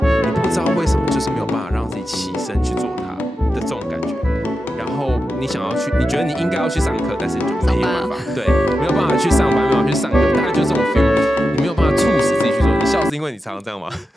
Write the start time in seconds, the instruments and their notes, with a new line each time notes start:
0.01 tuba A1, clarinet A4, trumpet C#5, davul low
0.22 euphonium A3, trombone C#4, clarinet G#4, trumpet B4, davul high
0.34 clarinet F#4, trumpet A4
0.44 tuba E2, davul high
0.56 davul high
0.64 euphonium A3, trombone C#4, clarinet A4, trumpet C#5, davul high
0.76 clarinet G#4, trumpet B4
0.86 tuba F#1, clarinet F#4, trumpet A4, davul low
0.98 davul high
1.08 euphonium A3, trombone C#4, davul high
1.19 davul high
1.27 tuba A1, davul high
1.40 davul high
1.49 euphonium A3, trombone C#4, davul high
1.62 davul high
1.70 tuba B1, trumpet F#4, davul low
1.83 trumpet A4, davul high
1.91 euphonium B3, trombone D4, trumpet B4, davul high
2.13 tuba F#2, davul high
2.34 euphonium B3, trombone D4, trumpet A4, davul high
2.46 trumpet G4
2.54 tuba B1, trumpet F#4, davul low
2.68 davul high
2.76 euphonium B3, trombone D4, davul high
2.97 tuba F#2, davul high
3.18 euphonium B3, trombone D4, davul high
3.37 tuba A1, trumpet A4, davul low
3.50 trumpet G4, davul high
3.60 euphonium A3, trombone C#4, trumpet A4, davul high
3.73 trumpet B4
3.81 tuba E2, trumpet C#5, davul high
4.02 euphonium A3, trombone C#4, trumpet D5, davul high
4.13 trumpet C#5
4.23 tuba A1, clarinet E4, trumpet B4, davul low
4.36 davul high
4.43 euphonium A3, trombone C#4, clarinet F#4, trumpet A4, davul high
4.55 clarinet F#4, trumpet A4, davul high
4.64 tuba E2, clarinet E4, trumpet B4, davul high
4.78 davul high
4.85 euphonium A3, trombone C#4, clarinet F#4, trumpet A4, davul high
5.00 davul high
5.06 tuba B1, clarinet D4, trumpet F#4, davul low
5.18 clarinet F#4, trumpet A4, davul high
5.28 euphonium B3, trombone D4, clarinet G4, trumpet B4, davul high
5.45 clarinet A4, trumpet B4 C#5
5.50 tuba F#2, clarinet F#4, davul high
5.60 trumpet C#5
5.64 clarinet A4
5.69 euphonium B3, trombone D4, trumpet D5, davul high
5.73 clarinet B4
5.90 tuba B1, clarinet B4, trumpet D5, davul low
6.02 clarinet C#5, trumpet E5, davul high
6.12 trombone D4, clarinet D5, trumpet F#5, davul high
6.16 euphonium B3
6.28 clarinet D5, trumpet F#5
6.34 tuba F#2, trumpet E5, davul high
6.39 clarinet B4
6.56 euphonium B3, trombone D4, davul high
6.76 tuba A1, trumpet G4, davul low
6.80 clarinet E4
6.86 clarinet G4, trumpet A4 B4
6.91 clarinet F#4
6.98 euphonium A3, trombone C#4, clarinet G4, trumpet B4, davul high
7.10 clarinet F#4, trumpet A4
7.19 tuba E2, clarinet C#4, trumpet F#4, davul high
7.41 euphonium A3, trombone C#4, clarinet E4, trumpet G4, davul high
7.52 clarinet F#4, trumpet A4
7.62 tuba B1, clarinet F#4, trumpet B4, davul low
7.83 euphonium B3, trombone D4, davul high
7.96 davul high
8.26 euphonium B3, trombone D4
8.45 tuba G1, euphonium B3, trombone D4, clarinet G4, trumpet C#5, davul low
8.67 euphonium B3, trombone D4, clarinet G4, trumpet B4, davul high
8.78 clarinet F#4, trumpet A4
8.87 tuba D2, euphonium B3, trombone D4, clarinet D4, trumpet G4, davul high
8.99 clarinet G4, trumpet B4
9.08 euphonium B3, trombone D4, clarinet F#4, trumpet A4, davul high
9.22 davul high
9.28 tuba A1, euphonium A3, trombone C#4, clarinet E4, trumpet G4, davul low
9.50 euphonium A3, trombone C#4, davul high
9.71 tuba D2, euphonium A3, trombone C#4, davul high
9.91 euphonium A3, trombone C#4, davul high
10.04 davul high
10.12 tuba G1, euphonium B3, trombone D4, clarinet G4, trumpet C#5, davul low
10.33 euphonium B3, trombone D4, clarinet G4, trumpet B4, davul high
10.45 clarinet F#4, trumpet A4
10.53 tuba D2, euphonium B3, trombone D4, clarinet D4, trumpet G4, davul high
10.66 clarinet F#4, trumpet A4
10.73 euphonium B3, trombone D4, clarinet G4, trumpet B4, davul high
10.87 davul high
10.94 tuba A1, euphonium A3, trombone C#4, clarinet A4, trumpet C#5, davul low
11.08 davul high
11.14 euphonium A3, trombone C#4, davul high
11.29 davul high
11.37 tuba D2, euphonium A3, trombone C#4, davul high
11.49 davul high
11.57 euphonium A3, trombone C#4, davul high
11.69 davul high
11.78 tuba G1, euphonium B3, trombone D4, clarinet G4, trumpet C#5, davul low
11.98 euphonium B3, trombone D4, davul high
12.19 tuba G1, euphonium B3, trombone D4, davul high
12.40 euphonium B3, trombone D4, davul high
12.51 davul high
12.60 tuba A1, euphonium A3, trombone C#4, clarinet E4, trumpet G4, davul low
12.81 euphonium A3, trombone C#4, davul high
13.02 tuba A1, euphonium A3, trombone C#4, davul high